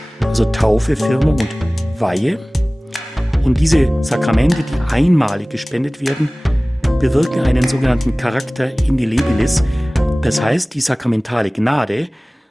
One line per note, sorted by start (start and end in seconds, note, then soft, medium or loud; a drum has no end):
0.20 0.55 A1 loud
0.20 0.86 A2 medium
0.20 0.86 A3 medium
0.20 0.87 G4 medium
0.20 kick medium
0.24 0.88 C#5 medium
0.61 0.94 A1 loud
0.61 kick loud
0.61 closed hi-hat medium
0.98 2.02 A2 medium
0.98 2.02 A3 medium
0.98 2.03 G4 medium
0.98 2.04 C#5 loud
0.98 closed hi-hat medium
1.22 1.36 C#2 medium
1.22 kick medium
1.38 1.48 E2 soft
1.38 finger snap loud
1.38 closed hi-hat medium
1.61 1.94 E2 medium
1.78 closed hi-hat medium
2.17 closed hi-hat medium
2.55 kick medium
2.55 closed hi-hat medium
2.94 finger snap loud
2.94 closed hi-hat medium
3.17 3.31 A1 medium
3.33 3.67 C#2 medium
3.33 kick medium
3.56 kick medium
3.71 4.06 D2 loud
3.71 3.99 D3 medium
3.71 4.00 A3 medium
3.71 4.00 F4 medium
3.71 kick loud
3.71 closed hi-hat medium
3.75 4.01 C5 medium
4.10 5.13 D3 medium
4.10 5.14 A3 medium
4.10 5.15 F4 medium
4.10 closed hi-hat medium
4.14 5.15 C5 medium
4.33 4.48 C2 medium
4.33 kick medium
4.50 4.59 A1 soft
4.50 finger snap loud
4.50 closed hi-hat medium
4.73 5.06 A1 medium
4.90 closed hi-hat medium
5.28 closed hi-hat medium
5.67 closed hi-hat medium
6.06 finger snap loud
6.06 closed hi-hat medium
6.45 6.79 A#1 loud
6.45 kick medium
6.83 7.17 C2 loud
6.83 7.11 C3 medium
6.83 7.11 A#3 medium
6.83 7.12 E4 medium
6.83 kick loud
6.83 closed hi-hat medium
6.87 7.13 C5 medium
7.22 8.25 C3 medium
7.22 8.26 A#3 medium
7.22 7.31 D4 medium
7.22 closed hi-hat medium
7.26 8.27 C5 medium
7.31 8.30 E4 medium
7.45 7.59 C2 medium
7.45 kick medium
7.62 7.71 G1 soft
7.62 finger snap medium
7.62 closed hi-hat medium
7.84 8.18 G1 medium
8.01 closed hi-hat medium
8.40 closed hi-hat medium
8.78 kick loud
8.78 closed hi-hat medium
9.17 9.37 D#2 loud
9.17 9.82 D#3 medium
9.17 9.83 A#3 medium
9.17 9.26 F4 medium
9.17 finger snap loud
9.17 closed hi-hat medium
9.21 9.84 C#5 medium
9.26 9.87 F#4 medium
9.40 9.54 G#1 loud
9.57 9.90 C2 loud
9.57 kick medium
9.95 10.29 D2 loud
9.95 10.23 D3 medium
9.95 10.23 A3 medium
9.95 10.24 F4 medium
9.95 10.25 C5 medium
9.95 kick loud
9.95 closed hi-hat medium
10.34 10.54 D3 medium
10.34 10.54 A3 medium
10.34 10.54 F4 medium
10.34 closed hi-hat medium
10.38 10.54 C5 medium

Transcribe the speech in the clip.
also Taufe, Firmung und Weihe. Und diese Sakramente, die einmalig gespendet werden, bewirken einen sogenannten Charakter indelebilis. Das heißt, die sakramentale Gnade